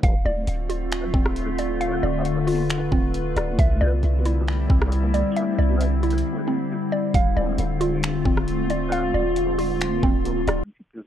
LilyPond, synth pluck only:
\new Staff \with { instrumentName = "Synth pluck" } { \time 4/4 \key d \dorian \tempo 4 = 135 f''8 d''4 f'4 c'4 d''8 | f''8 d''4 f'4 c'4 d''8 | e''8 d''4 e'4 c'4 d''8 | e''8 d''4 e'4 c'4 d''8 |
f''8 d''4 f'4 c'4 d''8 | f''8 d''4 f'4 c'4 d''8 | }